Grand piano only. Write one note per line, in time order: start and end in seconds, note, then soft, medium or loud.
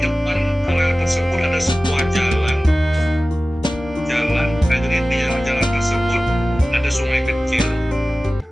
0.00 0.03 C4 medium
0.00 0.33 C4 medium
0.35 0.67 C4 medium
0.68 0.99 F3 medium
1.01 1.32 F3 soft
1.34 1.66 F3 soft
1.67 1.98 F3 medium
2.00 2.31 F3 soft
2.33 2.64 F3 soft
2.67 3.29 D#3 medium
2.98 3.62 A#3 soft
3.31 3.95 D#3 soft
3.64 4.29 A#3 soft
3.97 4.60 D#3 soft
4.30 4.61 A#3 medium
4.63 4.94 A#3 medium
4.95 5.27 A#3 soft
5.29 5.60 A#3 soft
5.62 5.93 A#3 medium
5.94 6.28 A#3 medium
6.29 6.60 A#3 medium
6.61 7.24 C4 medium
6.94 7.57 G4 soft
7.26 7.90 C4 medium
7.59 8.23 G4 medium
7.91 8.40 C4 medium
8.25 8.40 G4 medium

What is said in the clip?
depan rel tersebut ada sebuah jalan jalan eh, jadi di jalan tersebut ada sungai kecil